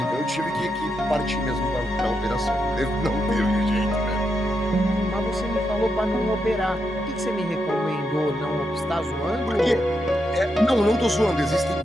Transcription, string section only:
Already playing: C#4 A#5
0.05 G#3
0.42 F#4
1.19 C#5
7.70 D#3
8.37 C#4
9.10 F5

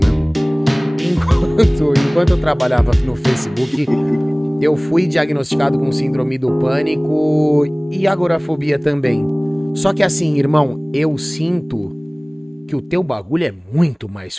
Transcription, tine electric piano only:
Already playing: A#3 D4 D#4 G4
0.35 D#3 A#3 D4 G4
1.31 D#3 C4 F4 G#4
3.87 D#3 A#3 D4 G4
5.51 D#3 A#3 D4 G4
6.47 D#3 C4 F4 G#4
9.05 D#3 A#3 D4 G4

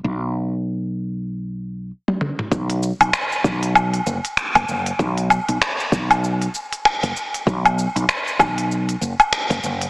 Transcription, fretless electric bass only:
0.04 B1
2.52 B1
3.01 B1
3.44 B1
4.07 F#1
4.55 F#1
4.68 F#1
4.99 B1
5.49 B1
5.92 B1
7.03 F#1
7.47 B1
7.96 B1
8.39 B1
9.01 F#1
9.50 F#1
9.63 F#1

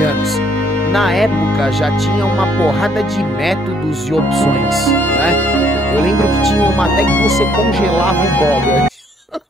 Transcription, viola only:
Already playing: D#4
2.28 F4
2.75 D#4
3.23 F4
3.70 F#4
4.18 C#4
4.63 F4
5.96 D#4
6.86 C#4
7.74 C4
8.63 A#3

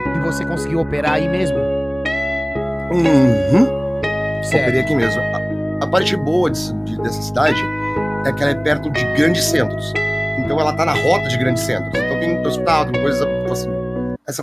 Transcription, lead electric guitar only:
Already playing: B4
1.07 C#5
2.06 E5
3.06 C#5
4.04 D#5
4.52 E5
5.03 D#5
7.47 B4
8.95 D#5
9.96 E5
10.96 E5
11.95 D#5
12.62 C#5
12.94 C#5

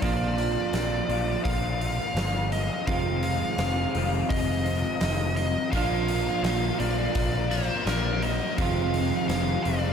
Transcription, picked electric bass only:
0.03 A#1
0.73 A#1
1.09 A#1
1.46 A#1
2.15 G1
2.88 F1
3.58 F1
3.95 F1
4.30 F1
5.02 F1
5.73 A#1
6.43 A#1
6.80 A#1
7.16 A#1
7.86 A#1
8.58 F1
9.29 F1
9.66 F1

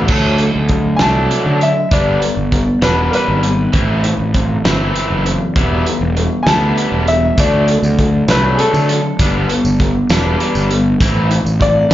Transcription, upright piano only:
0.96 G#5
1.01 A5
1.63 E5
1.93 D5
2.83 B4
3.11 A#4 B4
6.43 G#5
6.47 A5
7.08 E5
7.40 D5
8.30 B4
8.55 G#4
8.59 A4
11.62 D5

